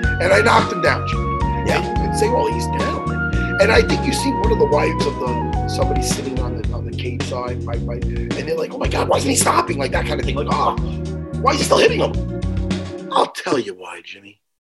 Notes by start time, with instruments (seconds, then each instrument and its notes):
Already playing: tonewheel organ F#3 A#3 C#4 F4 A#4, ambient pad F#3 C#4 A#4 F5
0.03 fingered electric bass F#1, steel-string acoustic guitar F#3 A#3 C#4 F4, soft synth lead F#6, kick, closed hi-hat
0.31 fingered electric bass F#1, steel-string acoustic guitar F#3 A#3 C#4 F4, soft synth lead F6, closed hi-hat
0.44 steel-string acoustic guitar A#3 C#4 F4
0.58 steel-string acoustic guitar F#3 A#3 C#4 F4, soft synth lead D#6, snare, closed hi-hat
0.71 closed hi-hat
0.85 fingered electric bass F#1, steel-string acoustic guitar F#3 A#3 C#4 F4, closed hi-hat
1.00 steel-string acoustic guitar A#3 C#4 F4
1.12 fingered electric bass C#2, soft synth lead C#6, kick, closed hi-hat
1.40 fingered electric bass C#2, steel-string acoustic guitar F#3 A#3 C#4 F4, soft synth lead A#5, kick, closed hi-hat
1.54 steel-string acoustic guitar A#3 C#4 F4
1.68 steel-string acoustic guitar F#3 A#3 C#4 F4, soft synth lead G#5, snare, closed hi-hat
1.82 steel-string acoustic guitar A#3 C#4 F4, snare, closed hi-hat
1.94 fingered electric bass D#2, steel-string acoustic guitar D#3 F#3 C#4, tonewheel organ F#3 C#4 D#4 F4, ambient pad D#4 C#5, kick, closed hi-hat
1.98 steel-string acoustic guitar F4, tonewheel organ A#4
2.09 steel-string acoustic guitar F#3 C#4 F4
2.23 steel-string acoustic guitar D#3 F#3 C#4 F4, soft synth lead A#5, closed hi-hat
2.50 fingered electric bass D#2, steel-string acoustic guitar D#3 F#3 C#4 F4, closed hi-hat
2.64 steel-string acoustic guitar F#3 C#4 F4
2.77 steel-string acoustic guitar D#3 F#3 C#4 F4, soft synth lead C#6, snare, closed hi-hat
2.93 closed hi-hat
3.05 fingered electric bass D#2, steel-string acoustic guitar D#3 F#3 C#4 F4, closed hi-hat
3.10 soft synth lead F6
3.20 steel-string acoustic guitar F#3 C#4 F4
3.33 fingered electric bass A#1, kick, closed hi-hat
3.61 fingered electric bass F2, steel-string acoustic guitar D#3 F#3 C#4 F4, closed hi-hat
3.75 steel-string acoustic guitar F#3 C#4 F4, kick
3.88 fingered electric bass C#2, steel-string acoustic guitar D#3 F#3 C#4 F4, soft synth lead G#5, snare, closed hi-hat
4.02 steel-string acoustic guitar F#3 C#4 F4, snare, closed hi-hat
4.16 fingered electric bass A#1, steel-string acoustic guitar D#3 F#3 C#4 F4, soft synth lead A#5, closed hi-hat
4.30 steel-string acoustic guitar F#3 C#4 F4
4.42 fingered electric bass B1, steel-string acoustic guitar B2 G#3 D#4 F#4, tonewheel organ G#3 B3 D#4 F#4, ambient pad G#4 B4 F#5, kick, closed hi-hat
4.48 tonewheel organ B4
4.71 fingered electric bass B1, steel-string acoustic guitar B2 G#3 D#4 F#4, soft synth lead B5, closed hi-hat
4.85 steel-string acoustic guitar G#3 D#4 F#4
4.98 steel-string acoustic guitar B2 G#3 D#4 F#4, snare, closed hi-hat
5.12 closed hi-hat
5.26 fingered electric bass D#2, steel-string acoustic guitar B2 G#3 D#4 F#4, soft synth lead A#5, closed hi-hat
5.39 steel-string acoustic guitar G#3 D#4 F#4, soft synth lead G#5
5.53 fingered electric bass F#1, soft synth lead F#5, kick, closed hi-hat
5.80 fingered electric bass G#1, steel-string acoustic guitar B2 G#3 D#4 F#4, kick, closed hi-hat
5.95 steel-string acoustic guitar G#3 D#4 F#4, kick
6.08 steel-string acoustic guitar B2 G#3 D#4 F#4, snare, closed hi-hat
6.22 steel-string acoustic guitar G#3 D#4 F#4, snare, closed hi-hat
6.36 fingered electric bass F1, steel-string acoustic guitar B2 G#3 D#4 F#4, kick, closed hi-hat
6.63 fingered electric bass F#1, tonewheel organ F#3 C#4 F4, steel-string acoustic guitar F#3 A#3 C#4 F4, kick, closed hi-hat
6.68 tonewheel organ A#4
6.90 fingered electric bass F#1, steel-string acoustic guitar F#3 A#3 C#4 F4, closed hi-hat
7.05 steel-string acoustic guitar A#3 C#4 F4, closed hi-hat
7.20 steel-string acoustic guitar F#3 A#3 C#4 F4, snare
7.33 closed hi-hat
7.47 fingered electric bass F1, closed hi-hat
7.60 steel-string acoustic guitar A#3 C#4 F4, closed hi-hat
7.74 fingered electric bass C#2, kick, closed hi-hat
7.88 steel-string acoustic guitar A#3 C#4 F4
8.02 fingered electric bass A#1, steel-string acoustic guitar F#3 A#3 C#4 F4, kick, closed hi-hat
8.16 kick, closed hi-hat
8.30 steel-string acoustic guitar F#3 A#3 C#4 F4, snare
8.57 steel-string acoustic guitar F#3 A#3 C#4 F4, closed hi-hat
8.70 steel-string acoustic guitar A#3 C#4 F4, closed hi-hat
8.84 fingered electric bass F#1, steel-string acoustic guitar F#3 A#3 C#4 F4, kick, closed hi-hat
9.12 fingered electric bass F#1, steel-string acoustic guitar F#3 A#3 C#4 F4, closed hi-hat
9.26 steel-string acoustic guitar A#3 C#4 F4, closed hi-hat
9.39 steel-string acoustic guitar F#3 A#3 C#4 F4, snare
9.53 closed hi-hat
9.68 fingered electric bass A#1, closed hi-hat
9.80 steel-string acoustic guitar A#3 C#4 F4, closed hi-hat
9.94 fingered electric bass C#2, kick, closed hi-hat
10.08 steel-string acoustic guitar A#3 C#4 F4, closed hi-hat
10.21 fingered electric bass C#2, steel-string acoustic guitar F#3 A#3 C#4 F4, kick, closed hi-hat
10.35 steel-string acoustic guitar A#3 C#4 F4, closed hi-hat
10.49 steel-string acoustic guitar F#3 A#3 C#4 F4, snare
10.64 closed hi-hat
10.75 fingered electric bass D#2, steel-string acoustic guitar D#3 F#3 C#4, tonewheel organ F#3 D#4 F4, kick, closed hi-hat
10.79 steel-string acoustic guitar F4, tonewheel organ B4
10.87 steel-string acoustic guitar F4, tonewheel organ C#5
10.92 steel-string acoustic guitar F#3 C#4, closed hi-hat
11.05 steel-string acoustic guitar D#3 F#3 C#4 F4, closed hi-hat
11.33 fingered electric bass D#2, steel-string acoustic guitar D#3 F#3 C#4 F4, closed hi-hat
11.45 steel-string acoustic guitar F#3 C#4 F4, closed hi-hat
11.60 steel-string acoustic guitar D#3 F#3 C#4 F4, snare
11.88 fingered electric bass D#2, closed hi-hat
12.01 closed hi-hat
12.14 fingered electric bass A#1, kick, closed hi-hat
12.28 steel-string acoustic guitar F#3 C#4 F4, closed hi-hat
12.42 fingered electric bass F#2, steel-string acoustic guitar D#3 F#3 C#4 F4, kick, closed hi-hat
12.56 kick, closed hi-hat
12.69 steel-string acoustic guitar D#3 F#3 C#4 F4, snare
12.83 snare, closed hi-hat
12.97 steel-string acoustic guitar D#3 F#3 C#4 F4, closed hi-hat
13.11 steel-string acoustic guitar F#3 C#4 F4, closed hi-hat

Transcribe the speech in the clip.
And I knocked him down, Jimmy. Yeah. And you could say, well, he's down. And and I think you've seen one of the wives of the somebody sitting on the on the cage side by by and they're like, oh my God, why isn't he stopping? Like that kind of thing. Like, oh, why is he still hitting him? I'll tell you why, Jimmy.